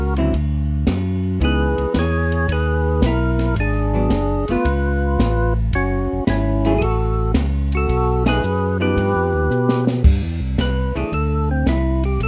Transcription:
Already playing: C#2 F#4 A#4
0.16 D3 F#3 C4 E4, ride
0.33 D2, kick, ride
0.87 F#2, kick, snare, hi-hat pedal, ride
1.40 C#2 E3 B3 D#4 G#4, kick, ride
1.45 B4
1.78 C#2, ride
1.94 E2, kick, snare, hi-hat pedal, ride
1.99 G#4 C#5
2.32 ride
2.48 D#2 G#4 B4, kick, ride
3.02 B1, kick, snare, hi-hat pedal, ride
3.06 E4 A#4
3.39 snare, ride
3.56 G#1 D4, kick, ride
3.60 G#4
3.94 F#3 B3 D4
4.10 F#1, kick, snare, hi-hat pedal, ride
4.48 F#1 A3 B3 F4, ride
4.52 B4
4.65 C#2, kick, ride
5.19 A1, kick, snare, hi-hat pedal, ride
5.73 F#1 C#4 F#4, kick, ride
6.12 F#1
6.27 G#1 C#4 E4, kick, snare, hi-hat pedal, ride
6.65 F#3 A3 E4 G#4, ride
6.78 A1 G#4 A4, kick, ride
6.84 F#4
7.34 C#2, kick, snare, hi-hat pedal, ride
7.72 F#4, ride
7.77 A4
7.88 B1, kick, ride
8.26 A3 D#4 G#4 B4, snare, ride
8.43 F#2, hi-hat pedal
8.80 F3 B3 D#4 G4 B4
8.96 G2, kick, ride
9.15 F2
9.33 D#2
9.50 B2, hi-hat pedal
9.69 snare
9.87 snare
10.04 G2, kick, crash
10.22 E2
10.40 C2
10.58 C2 B4, kick, snare, hi-hat pedal, ride
10.95 C2 E3 A3 D4 G#4, ride
11.12 D2 A4, kick, ride
11.51 C4
11.66 C2 E4, kick, snare, hi-hat pedal, ride
12.03 G4, ride
12.20 B1 A4, kick, ride

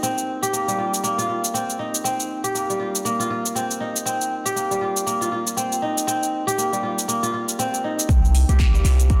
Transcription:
Already playing: A#3 D#4 F4
0.03 C4, shaker
0.18 shaker
0.42 G4, shaker
0.53 A#3, shaker
0.68 G3, shaker
0.78 F4
0.94 shaker
1.03 A#3, shaker
1.18 F4, shaker
1.29 F4
1.44 shaker
1.54 C4, shaker
1.70 shaker
1.79 D#4
1.95 shaker
2.04 C4, shaker
2.20 shaker
2.44 G4, shaker
2.55 A#3, shaker
2.69 G3, shaker
2.80 F4
2.95 shaker
3.05 A#3, shaker
3.20 F4, shaker
3.30 F4
3.46 shaker
3.55 C4, shaker
3.71 shaker
3.80 D#4
3.96 shaker
4.06 C4, shaker
4.21 shaker
4.46 G4, shaker
4.56 A#3, shaker
4.71 G3, shaker
4.81 F4
4.97 shaker
5.07 A#3, shaker
5.21 F4, shaker
5.32 F4
5.47 shaker
5.57 C4, shaker
5.72 shaker
5.82 D#4
5.98 shaker
6.07 C4, shaker
6.23 shaker
6.47 G4, shaker
6.58 A#3, shaker
6.72 G3, shaker
6.83 F4
6.99 shaker
7.08 A#3, shaker
7.23 F4, shaker
7.34 F4
7.49 shaker
7.59 C4, shaker
7.74 shaker
7.84 D#4
7.99 shaker
8.09 C2 C4, kick, closed hi-hat, shaker
8.25 shaker
8.35 open hi-hat, shaker
8.49 C2 G4, closed hi-hat, mid tom, shaker
8.59 A#3, kick, clap, open hi-hat, shaker
8.74 G3, shaker
8.84 C2 F4, clap, open hi-hat, shaker
9.00 closed hi-hat, shaker
9.10 A#3, kick, closed hi-hat, shaker

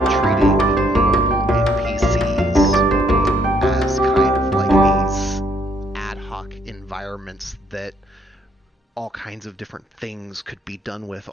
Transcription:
Already playing: C2 C3 F4 A4 A#4 C5 D5
0.04 G4, djembe slap
0.14 F4
0.23 G2 E4, djembe tone
0.32 F4
0.41 G1 G2, djembe bass
0.51 djembe tone
0.59 D5, djembe slap
0.68 djembe slap
0.77 G1 C5
0.95 G1 A#3, djembe bass
1.14 djembe slap, djembe tone
1.23 djembe slap
1.31 G5
1.49 A#1 A#2, djembe slap, djembe tone, djembe bass
1.66 djembe slap
1.76 djembe slap, djembe tone
1.85 F5
1.94 djembe slap
2.02 A#1 A#2 F5, djembe bass
2.13 djembe tone
2.21 djembe slap
2.38 F2 F5, djembe tone
2.55 G1 G2, djembe bass
2.65 djembe tone
2.73 D5, djembe slap
2.83 djembe slap
2.91 G1 C5
3.00 djembe slap, djembe tone
3.09 G1 A#3, djembe bass
3.18 djembe slap
3.27 djembe slap, djembe tone
3.44 G5
3.62 C2 C3, djembe slap, djembe tone, djembe bass
3.81 djembe slap
3.90 djembe tone
3.98 G4
4.16 C2 C3 G4, djembe bass
4.35 djembe slap
4.52 G2 G4, djembe slap
4.69 G1 G2 G3, djembe bass
4.77 G4

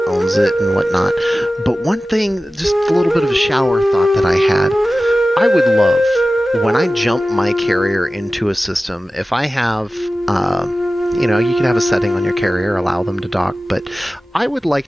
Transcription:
0.00 A#4
0.10 G#4
0.22 A#4
0.33 C5
0.46 A#4
2.64 G#4
3.11 A#4
3.20 G#4
3.30 G4
3.39 G#4
3.50 G4
4.71 G#4
4.85 A#4
4.92 C5
4.99 A#4
5.37 C5
6.15 A#4
6.46 C5
6.55 A#4
6.65 G#4
6.74 A#4
6.85 F4
9.88 F4

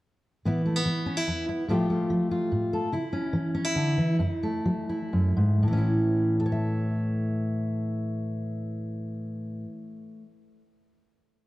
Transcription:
0.45 A2 E3 B3 E4
0.65 A3
0.76 B3
0.86 E3
1.06 C#4
1.17 E4
1.27 E2
1.49 E4
1.68 A2 F3 A3 F4 G4
1.90 A3
2.10 F3
2.31 F4
2.52 A2
2.73 A4
2.92 C#3 E4
3.13 C#4
3.33 E3
3.55 C#4
3.65 E4
3.76 D3
3.98 E3
4.19 F#2 E4
4.43 A3
4.65 F#3
4.89 E4
5.13 F#2
5.37 G#2
5.63 A2
5.68 E3
5.73 C#4
5.77 E4
6.40 A4
6.46 C#5
6.52 E5

